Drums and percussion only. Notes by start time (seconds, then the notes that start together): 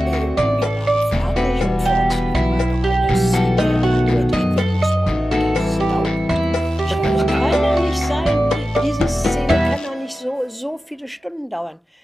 0.13 cowbell, short guiro, claves, maracas
0.38 cowbell, short guiro, maracas
0.62 cowbell, long guiro, maracas
0.87 claves, maracas
1.11 cowbell, short guiro, maracas
1.36 cowbell, short guiro, maracas
1.61 cowbell, long guiro, claves, maracas
1.87 maracas
2.11 cowbell, short guiro, maracas
2.35 short guiro, claves, maracas
2.60 cowbell, long guiro, maracas
2.85 maracas
3.09 cowbell, short guiro, claves, maracas
3.33 cowbell, short guiro, maracas
3.58 cowbell, long guiro, maracas
3.84 maracas
4.08 cowbell, short guiro, claves, maracas
4.33 cowbell, short guiro, maracas
4.57 cowbell, long guiro, maracas
4.82 claves, maracas
5.07 cowbell, short guiro, maracas
5.32 cowbell, short guiro, maracas
5.56 cowbell, long guiro, claves, maracas
5.81 maracas
6.05 cowbell, short guiro, maracas
6.29 short guiro, claves, maracas
6.54 cowbell, long guiro, maracas
6.79 maracas
7.04 cowbell, short guiro, claves, maracas
7.28 cowbell, short guiro, maracas
7.53 cowbell, long guiro, maracas
7.78 maracas
8.01 cowbell, short guiro, claves, maracas
8.26 cowbell, short guiro, maracas
8.51 cowbell, high bongo, long guiro, maracas
8.75 high bongo, claves, maracas
9.00 cowbell, low bongo, short guiro, maracas
9.25 cowbell, low bongo, short guiro, maracas
9.49 low bongo, long guiro, claves, maracas